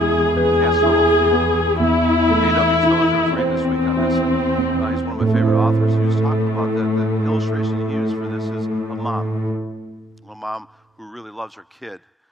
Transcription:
Already playing: grand piano E2 G#3 E4, cello section E2, viola section G#4
0.37 viola section G#4, grand piano B4
0.82 grand piano E4
1.32 grand piano B3
1.80 grand piano E2, viola section E4
2.30 grand piano A3
2.83 grand piano E4
3.38 viola section C4, grand piano C5
3.97 grand piano E4
4.58 grand piano C4
5.20 cello section A2, grand piano A2, viola section A3
5.27 grand piano A3
5.34 grand piano C4
5.41 grand piano E4
5.48 grand piano C5

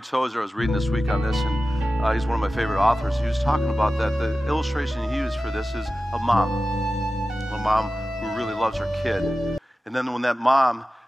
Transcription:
0.58 reed electric piano B2 A3
0.63 fingered electric bass B1, reed electric piano D3 E4
0.68 reed electric piano B4
1.08 clean electric guitar A3 F#4
1.33 clean electric guitar D4 B4
1.81 clean electric guitar C#4 A4
2.54 fingered electric bass A1, erhu E5
3.01 fingered electric bass B1, erhu D5
3.44 reed electric piano C#3 B3
3.49 fingered electric bass C#2, reed electric piano D#4 F#4, erhu C#5
3.55 reed electric piano E4 C#5
4.43 erhu B4
4.91 fingered electric bass B1, erhu D#5
5.38 erhu E5
5.86 fingered electric bass F#1, erhu G#5
6.29 reed electric piano A2 G3
6.34 fingered electric bass A1, reed electric piano D4 B4, erhu A5
6.39 reed electric piano C5
7.30 erhu F#5
7.78 erhu E5
8.25 fingered electric bass G1
8.73 fingered electric bass F#1, erhu D5
9.16 reed electric piano E3 D4
9.21 fingered electric bass E1, reed electric piano E4 G4
9.26 reed electric piano A4

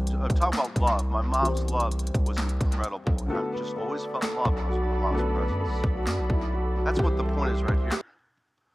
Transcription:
Already playing: 808-style bass C2, felt piano E3 G3 C4 G4 C5
0.07 closed hi-hat
0.30 808-style bass C2, kick, closed hi-hat
0.41 closed hi-hat
0.53 snare, clap, closed hi-hat
0.64 closed hi-hat
0.76 808-style bass C2, kick, closed hi-hat
0.87 closed hi-hat
0.99 closed hi-hat
1.34 closed hi-hat
1.41 felt piano E3 G3
1.45 felt piano C4 G4, closed hi-hat
1.49 felt piano C5
1.57 closed hi-hat
1.68 closed hi-hat
1.80 closed hi-hat
1.91 closed hi-hat
1.99 closed hi-hat
2.07 closed hi-hat
2.14 808-style bass C2, kick, closed hi-hat
2.26 closed hi-hat
2.38 snare, clap, closed hi-hat
2.49 closed hi-hat
2.61 808-style bass C2, kick, closed hi-hat
2.72 closed hi-hat
2.84 closed hi-hat
3.07 808-style bass B1, kick
3.18 closed hi-hat
3.26 felt piano D3 A3, grand piano A4, analog synth pad A4 D5 B5
3.30 felt piano B3 F#4
3.35 felt piano B4
3.53 grand piano B4
3.76 grand piano A4
4.22 grand piano A4, snare, clap
4.45 808-style bass B1, kick
4.69 grand piano F#4
5.10 felt piano D3 A3
5.15 felt piano B3 F#4, grand piano A4
5.19 felt piano B4
5.37 grand piano B4
5.49 808-style bass F#2
5.61 grand piano A4
5.66 808-style bass B1
5.84 808-style bass B1, kick
5.95 grand piano F#4
6.07 808-style bass F#2, snare, clap
6.18 808-style bass B1
6.30 808-style bass B1, grand piano E4, kick
6.53 grand piano F#4
6.76 grand piano F#4
6.95 felt piano E3 G3
6.99 808-style bass C2, felt piano C4 G4, grand piano G4, analog synth pad G4 E5 C6, kick
7.03 felt piano C5
7.22 grand piano A4
7.45 grand piano G4
7.68 808-style bass C2, kick
7.91 grand piano G4, snare, clap

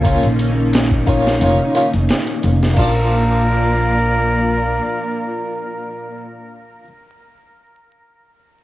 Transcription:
Already playing: upright bass C#2, string machine A#3 C#4
0.04 harpsichord A#3 C#4 F4 C#5, string machine D#4, kick, closed hi-hat
0.23 upright bass A#1, closed hi-hat
0.39 closed hi-hat
0.73 snare, closed hi-hat
0.91 kick
1.07 harpsichord A#3 C#4 F4 C#5, kick, closed hi-hat
1.27 snare
1.41 upright bass F1, harpsichord A#3 C#4 F4 C#5, closed hi-hat
1.75 harpsichord A#3 C#4 F4 C#5, closed hi-hat
1.94 upright bass F1, closed hi-hat
2.09 snare, closed hi-hat
2.27 closed hi-hat
2.43 upright bass F1, closed hi-hat
2.63 snare
2.74 upright bass A#1, harpsichord A#3 D4, kick, crash
2.78 string machine A#3 F4 D5, harpsichord F4 D5, muted trumpet A#4

